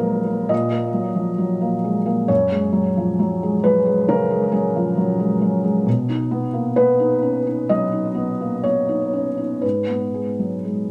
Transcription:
felt piano
Already playing: D#2 F3 F#3 A#3 A#4 B4 C#5 D#5 F5
0.00 G#3
0.26 A#3
0.49 A#2 D#5
0.72 A#3
0.94 F#3
1.16 F3
1.38 F#3
1.61 A#3
1.84 G#3
2.06 A#3
2.28 F#2 C#5
2.51 G#3
2.73 F#3
2.97 F3
3.19 F#3
3.43 G#3
3.64 F#3 B4
3.86 G#3
4.09 C#3 A#4
4.31 G#3
4.52 F#3 G#4
4.76 F3
4.97 F#3
5.19 G#3
5.41 F#3
5.64 G#3
5.87 B2
6.09 D#4
6.31 B3
6.53 A#3
6.76 B3 B4
7.00 D#4
7.22 C#4
7.47 D#4
7.69 F#3 D#5
7.92 D#4
8.15 B3
8.41 A#3
8.64 B3 C#5
8.89 D#4
9.13 C#4
9.37 D#4
9.61 G#2 B4
9.88 B3
10.14 G#3
10.39 F#3
10.65 G#3

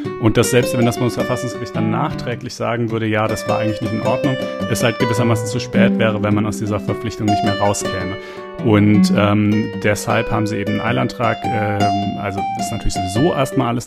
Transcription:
steel-string acoustic guitar
0.05 D3 F#4
0.43 A#4
0.60 D3 C5
0.82 F5
0.97 F#4
1.17 D3 D5
1.54 F#4
1.74 E3
2.10 D3
2.32 C3
2.90 C3
3.25 E4 D5
3.46 C3 C5
3.67 D5
3.82 C4 D5
4.03 C3 C5
4.24 D5
4.39 E4 D5
4.60 G2 D5
4.80 D5
5.00 B4
5.16 A2
5.53 B2
5.73 C3 G3 C4
6.31 C3
6.66 E5
6.88 D3 F#4
7.28 F5
7.44 D3 D5
7.65 F5
7.81 F#4 D5
8.00 D3 A4
8.37 F#4
8.59 E3
8.94 F#3
9.16 G2
9.52 A#4
9.73 G2
10.10 B4
10.30 G2
10.67 D5
10.87 G2
11.23 F5
11.44 G2 G5
11.80 F5
12.02 G2
12.38 G5
12.59 G2 F5
12.96 F5
13.16 G2 D5
13.52 G4

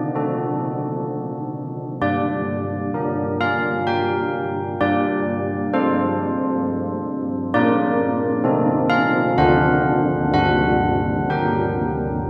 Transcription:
church bells
Already playing: D4 D5
0.15 F#4 A4
2.01 G3 D5
2.94 D4 A#4
3.41 F5
3.87 G5
4.81 G3 D5
5.74 F4 A4 C5
7.54 A#3 F4 A#4 D5
8.44 C4 D#4 A4
8.90 F5
9.38 D3 D4 C5 F#5
10.34 G3 F#5
11.30 D4 A#4 G5

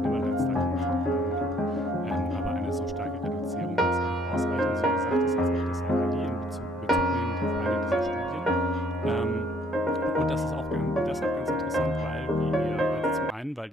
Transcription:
grand piano
Already playing: F2 A#3 C4 G#4 F5 G#5
0.05 G#3 G5
0.22 C4
0.31 F5
0.39 C3
0.55 F2 G#5
0.72 C#4
0.80 F5
0.89 C4
1.05 C#4 G#4
1.31 F5
1.41 C#4
1.58 G#3 G5
1.76 C#4
1.85 F5
1.94 F3
2.11 F2 G#5
2.30 C#4
2.39 F5
2.48 C4
2.67 C#4 G#4
2.95 F5
3.05 C#4
3.23 G#3 G5
3.42 C#4
3.52 F5
3.61 F3
3.78 F2 F4 A#4
4.33 G#3 C4 F4
4.59 D#4 C5
4.84 C#4 A#4
5.11 C4 G#4
5.38 F2
5.89 G#3 C4 F4
6.89 F2 C#4 A#4
7.42 G#3 C#4
7.66 D#4 C5
7.92 F4 C#5
8.46 F2 C#4 A#4
9.03 G#3 C#4 G#4
9.73 D#4 C5
9.87 C#4 A#4
10.02 D#4 C5
10.15 D#2 D#4 A#4
10.70 D#3 G3 A#3
10.96 F4 C#5
11.22 D#4 C5
11.48 C#4 A#4
11.74 D#2 D#4 C5
12.28 D#3 G3 A#3
12.53 F4 C#5
12.79 D#4 C5
13.04 C#4 A#4

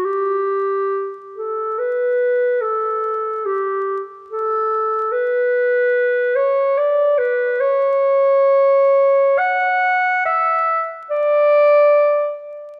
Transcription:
clarinet
0.05 G4
1.35 A4
1.79 B4
2.61 A4
3.46 G4
4.31 A4
5.12 B4
6.35 C#5
6.78 D5
7.18 B4
7.60 C#5
9.38 F#5
10.25 E5
11.10 D5

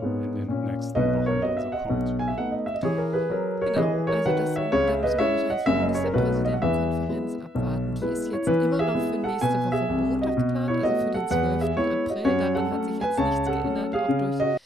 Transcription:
grand piano
Already playing: A#4 C#5
0.02 G#2 B3
0.48 A#2 C#4
0.95 B1 B2 B4 D#5
1.26 A#4 C#5
1.42 B3 F#4 D#5
1.57 E5
1.72 D#5 F#5
1.89 B1 B2
2.19 G#5
2.28 E5
2.37 A3 B3 D#4 F#5
2.52 D#5
2.66 E5
2.74 D#5
2.83 E3 G#4 C#5
2.98 A#4
3.13 G#4 B4
3.30 F#3 A#4
3.62 A#4 C#5
3.76 E3 G#4 D#5
3.92 B4
4.07 A#4 C#5
4.26 D#3 F#4 B4 F#5
4.56 C#5 E5
4.72 C#2 C#3 C#5
4.88 E5
5.03 B4 D#5
5.18 G#3 C#4 E4 C#5 E5
5.50 D#5 F#5
5.66 F#1 F#2 A#3 C#4 F#4 E5
5.81 D#5
5.95 C#5
6.04 A#4
6.14 B1 B2 A3 B3 D#4 F#4 B4
6.45 D#5
6.53 F#5
6.62 E2 E3 B4 E5
7.09 G#3 B3 E4
7.55 B1 B2
8.02 G#3 B3 E4 B4
8.33 E4 C#5
8.47 E3 E4 B4
8.79 G#4 E5
8.95 G#3 B3 E4
9.24 A4 F#5
9.41 B2 B4 G#5
9.72 G#4 E5
9.89 C2 C3
10.22 F#4 D#5
10.37 B2
10.68 E4 C#5
10.83 A3 B3 F#4 D#5
11.14 A4 F#5
11.31 E2 B4 F#5
11.61 G#4 E5
11.77 G#3 B3 E4 C#5
12.10 F#4 D#5
12.25 F#2 F#4 C#5
12.55 A4 F#5
12.71 F#3 A3 C#4
13.01 B4 G#5
13.17 C#2 C#5 A5
13.47 A4 F#5
13.63 F#3 A3 C#4
13.93 G#4 F5
14.08 C#3
14.40 F#4 D#5

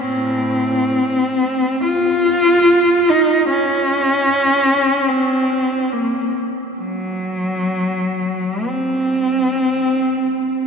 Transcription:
cello
0.03 A2 C4
1.84 F4
3.10 D#4
3.49 C#4
5.08 C4
5.93 A#3
6.79 F#3
8.66 C4

